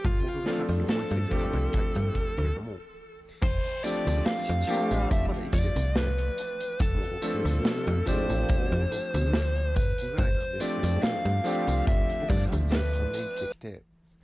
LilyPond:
<<
  \new Staff \with { instrumentName = "Lead electric guitar" } { \time 4/4 \key f \lydian \tempo 4 = 71 f'8 f'8 a'2 r4 | c''8 d''8 f''4 e''8 d''8 b'4 | a'4. c''2 b'8 | c''8 d''8 f''4 e''8 d''8 b'4 | }
  \new Staff \with { instrumentName = "Electric grand piano" } { \time 4/4 \key f \lydian <f a c' d' g'>8 <f a c' d' a'>4 <f a c' d' g'>4. r4 | r8 <f a c' d' g'>4 <f a c' d' g'>2~ <f a c' d' g'>8~ | <f a c' d' g'>8 <f a c' d' a'>4 <f a c' d' g'>2 r8 | r8 <f a c' d' g'>4 <f a c' d' g'>2~ <f a c' d' g'>8 | }
  \new Staff \with { instrumentName = "FM bass" } { \clef bass \time 4/4 \key f \lydian g,,16 r8 f,16 r16 g,16 r16 c,16 r16 g,16 r16 d,16 r4 | f,,16 r8 d,16 r16 f,16 r16 a,,16 f,,16 r16 f,16 c,8. r8 | f,,16 r8 d,16 r16 f,16 r16 a,,16 r16 f,16 r16 d,8. g,16 r16 | g,,16 r8 f,16 r16 g,16 r16 c,16 g,,16 r16 g,16 d,8. r8 | }
  \new DrumStaff \with { instrumentName = "Drums" } \drummode { \time 4/4 <hh bd>16 hh16 <hh sn>16 hh16 <hh sn>16 hh16 <hh bd>16 hh16 <hh bd>16 hh16 <hh bd>16 hh16 r4 | <cymc hh bd tamb>16 hh16 <hh tamb>16 <hh tamb>16 <hh sn tamb>16 hh16 <hh tamb>16 <hh tamb>16 <hh bd tamb>16 hh16 <hh bd tamb>16 <hh tamb>16 <hh sn tamb>16 hh16 <hh tamb>16 <hh tamb>16 | <hh bd tamb>16 hh16 <hh tamb>16 <hh tamb>16 <hh sn tamb>16 hh16 <hh bd tamb>16 <hh tamb>16 <hh bd tamb>16 hh16 <hh tamb>16 <hh tamb>16 <hh sn tamb>16 hh16 <hh bd tamb>16 <hh tamb>16 | <hh bd tamb>16 hh16 <hh tamb>16 <hh tamb>16 <hh sn tamb>16 hh16 <hh tamb>16 <hh tamb>16 <hh bd tamb>16 hh16 <hh bd tamb>16 <hh tamb>16 <hh sn tamb>16 hh16 <hh tamb>16 <hh tamb>16 | }
>>